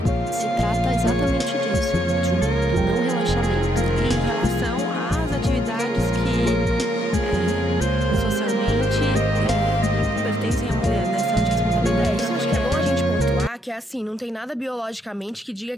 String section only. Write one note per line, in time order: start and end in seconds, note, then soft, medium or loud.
0.04 2.72 C#3 medium
0.04 5.07 F3 medium
0.04 13.47 G#3 medium
0.04 2.72 A#3 medium
0.04 2.72 F4 medium
2.75 5.08 D#3 medium
2.75 5.09 C4 medium
2.75 8.10 F4 medium
5.11 8.11 C#3 medium
5.11 8.11 F3 medium
5.11 13.47 A#3 medium
8.14 10.81 D#3 medium
8.14 10.81 C4 medium
8.14 10.81 G4 medium
10.83 13.47 C#3 medium
10.83 13.47 F3 medium
10.83 13.47 F4 medium